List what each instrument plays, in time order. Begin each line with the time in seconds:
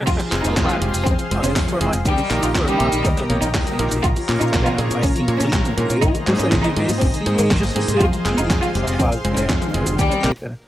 0.07 fingered electric bass F2, synth arpeggio sound C3, violin section F4, analog synth pad G#4 C5 F5 C6, kick, closed hi-hat, crash, cabasa
0.19 synth arpeggio sound F3, closed hi-hat, cabasa
0.32 fingered electric bass F1, electric grand piano G#3 C4 F4 G#4, synth arpeggio sound G#3, clap, closed hi-hat
0.44 fingered electric bass F1, synth arpeggio sound C4, violin section D#4, closed hi-hat, cabasa
0.57 fingered electric bass F2, synth arpeggio sound C3, kick, snare, clap, closed hi-hat, cabasa
0.69 synth arpeggio sound F3, violin section F4, closed hi-hat, cabasa
0.82 fingered electric bass F1, synth arpeggio sound G#3, electric grand piano G#3 C4 F4 G4, closed hi-hat
0.94 fingered electric bass F1, synth arpeggio sound C4, closed hi-hat, cabasa
1.06 fingered electric bass F2, synth arpeggio sound C3, violin section C4, kick, closed hi-hat, cabasa
1.19 synth arpeggio sound F3, closed hi-hat, cabasa
1.31 fingered electric bass F1, electric grand piano G#3 C4 F4 C5, synth arpeggio sound G#3, closed hi-hat
1.43 fingered electric bass F1, synth arpeggio sound C4, violin section C#4, snare, closed hi-hat, cabasa
1.56 fingered electric bass F2, synth arpeggio sound C3, kick, snare, clap, closed hi-hat, cabasa
1.68 synth arpeggio sound F3, closed hi-hat, cabasa
1.81 fingered electric bass F1, synth arpeggio sound G#3, electric grand piano G#3 C4 F4 G#4, closed hi-hat
1.93 fingered electric bass F1, synth arpeggio sound C4, closed hi-hat, cabasa
2.05 fingered electric bass D#2, synth arpeggio sound D#3, violin section G3 G4, analog synth pad G4 A#4 D#5 A#5, kick, closed hi-hat, cabasa
2.18 synth arpeggio sound G3, closed hi-hat, cabasa
2.30 fingered electric bass A#1, electric grand piano D#3 A#3 D#4 G4 A#4, synth arpeggio sound A#3, clap, closed hi-hat
2.43 fingered electric bass A#1, synth arpeggio sound D#4, violin section F4, closed hi-hat, cabasa
2.55 fingered electric bass D#2, synth arpeggio sound D#3, kick, snare, clap, closed hi-hat, cabasa
2.67 violin section G3 G4, synth arpeggio sound G3, closed hi-hat, cabasa
2.80 fingered electric bass A#1, electric grand piano D#3 A#3 D#4 G4 A#4, synth arpeggio sound A#3, closed hi-hat
2.92 fingered electric bass A#1, synth arpeggio sound D#4, closed hi-hat, cabasa
3.05 fingered electric bass D#2, synth arpeggio sound D#3, violin section D#4, kick, closed hi-hat, cabasa
3.17 synth arpeggio sound G3, closed hi-hat, cabasa
3.29 fingered electric bass A#1, electric grand piano D#3 A#3 D#4 G4 C#5, synth arpeggio sound A#3, closed hi-hat
3.42 fingered electric bass A#1, synth arpeggio sound D#4, violin section D#4, closed hi-hat, cabasa
3.54 fingered electric bass D#2, synth arpeggio sound D#3, kick, snare, clap, closed hi-hat, cabasa
3.67 synth arpeggio sound G3, closed hi-hat, cabasa
3.79 fingered electric bass A#1, electric grand piano A#2 A#3 D#4 G4 A#4, synth arpeggio sound A#3, closed hi-hat
3.91 fingered electric bass A#1, synth arpeggio sound D#4, closed hi-hat, cabasa
4.04 fingered electric bass A#1, synth arpeggio sound C#3, analog synth pad F4 C#5 A#5, violin section F4, kick, closed hi-hat, cabasa
4.16 synth arpeggio sound F3, closed hi-hat, cabasa
4.29 electric grand piano A#2 A#3 C#4 F4 A#4, fingered electric bass A#2, synth arpeggio sound A#3, clap, closed hi-hat
4.41 fingered electric bass A#2, synth arpeggio sound C#4, violin section D#4, closed hi-hat, cabasa
4.53 fingered electric bass A#1, synth arpeggio sound C#3, kick, snare, clap, closed hi-hat, cabasa
4.66 synth arpeggio sound F3, violin section F4, closed hi-hat, cabasa
4.78 fingered electric bass A#2, electric grand piano A#2 A#3 C#4 F4 G#4, synth arpeggio sound A#3, closed hi-hat
4.91 fingered electric bass A#2, synth arpeggio sound C#4, closed hi-hat, cabasa
5.03 fingered electric bass A#1, synth arpeggio sound C#3, violin section C#4, kick, closed hi-hat, cabasa
5.16 synth arpeggio sound F3, closed hi-hat, cabasa
5.28 electric grand piano A#2 A#3 C#4 F4 C#5, fingered electric bass A#2, synth arpeggio sound A#3, closed hi-hat
5.40 fingered electric bass A#2, violin section C#4, synth arpeggio sound C#4, snare, closed hi-hat, cabasa
5.53 fingered electric bass A#1, synth arpeggio sound C#3, kick, snare, clap, closed hi-hat, cabasa
5.65 synth arpeggio sound F3, closed hi-hat, cabasa
5.77 electric grand piano G#2 A#3 C#4 F4 A#4, fingered electric bass A#2, synth arpeggio sound A#3, closed hi-hat
5.90 fingered electric bass A#2, synth arpeggio sound C#4, closed hi-hat, cabasa
6.02 fingered electric bass G#1, synth arpeggio sound C3, violin section D#4, analog synth pad G#4 C5 D#5, kick, closed hi-hat, cabasa
6.15 synth arpeggio sound D#3, closed hi-hat, cabasa
6.27 fingered electric bass G#2, electric grand piano G#2 A#3 C4 D#4 G#4, synth arpeggio sound G#3, clap, closed hi-hat
6.39 fingered electric bass G#2, synth arpeggio sound A#3, violin section C#4, closed hi-hat, cabasa
6.52 fingered electric bass G#1, synth arpeggio sound C3, kick, snare, clap, closed hi-hat, cabasa
6.64 synth arpeggio sound D#3, violin section D#4, closed hi-hat, cabasa
6.77 fingered electric bass G#2, electric grand piano G#2 A#3 C4 D#4 F4, synth arpeggio sound G#3, closed hi-hat
6.89 fingered electric bass G#2, synth arpeggio sound A#3, closed hi-hat, cabasa
7.01 fingered electric bass G#1, synth arpeggio sound C3, violin section C4, kick, closed hi-hat, cabasa
7.14 synth arpeggio sound D#3, closed hi-hat, cabasa
7.26 electric grand piano G#2 A#3 C4 D#4 C5, fingered electric bass G#2, synth arpeggio sound G#4, closed hi-hat
7.38 fingered electric bass G#2, synth arpeggio sound D#3, violin section A#3, closed hi-hat, cabasa
7.51 fingered electric bass G#1, synth arpeggio sound G#3, kick, snare, clap, closed hi-hat, cabasa
7.63 synth arpeggio sound A#3, closed hi-hat, cabasa
7.76 fingered electric bass G#2, electric grand piano A#3 C4 D#4 G#4, synth arpeggio sound C4, closed hi-hat
7.88 fingered electric bass G#2, synth arpeggio sound C3, closed hi-hat, cabasa
8.00 fingered electric bass F2, synth arpeggio sound C3, violin section F4, analog synth pad F5 C6, kick, closed hi-hat, cabasa
8.13 synth arpeggio sound F3, closed hi-hat, cabasa
8.25 fingered electric bass F1, electric grand piano G#3 C4 F4 G#4, synth arpeggio sound G#3, clap, closed hi-hat
8.38 fingered electric bass F1, synth arpeggio sound C4, violin section D#4, closed hi-hat, cabasa
8.50 fingered electric bass F2, synth arpeggio sound C3, kick, snare, clap, closed hi-hat, cabasa
8.62 synth arpeggio sound F3, violin section F4, closed hi-hat, cabasa
8.75 fingered electric bass F1, electric grand piano G#3 C4 F4 G4, synth arpeggio sound G#3, closed hi-hat
8.87 fingered electric bass F1, synth arpeggio sound C4, closed hi-hat, cabasa
9.00 fingered electric bass F2, synth arpeggio sound C3, violin section C4, kick, closed hi-hat, cabasa
9.12 synth arpeggio sound F3, closed hi-hat, cabasa
9.24 fingered electric bass F1, synth arpeggio sound G#3, electric grand piano G#3 C4 F4 C5, closed hi-hat
9.37 fingered electric bass F1, synth arpeggio sound C4, violin section C#4, snare, closed hi-hat, cabasa
9.49 fingered electric bass F2, synth arpeggio sound C3, kick, snare, clap, closed hi-hat, cabasa
9.62 synth arpeggio sound F3, closed hi-hat, cabasa
9.74 fingered electric bass F1, electric grand piano G#3 C4 F4 G#4, synth arpeggio sound G#3, closed hi-hat
9.87 fingered electric bass F1, synth arpeggio sound C4, closed hi-hat, cabasa
9.99 fingered electric bass D#2, synth arpeggio sound D#3, violin section G3 G4, analog synth pad G4 A#4 D#5 A#5, kick, closed hi-hat, cabasa
10.11 synth arpeggio sound G3, closed hi-hat, cabasa
10.23 fingered electric bass A#1, electric grand piano D#3 A#3 D#4 G4 A#4, synth arpeggio sound A#3, clap, closed hi-hat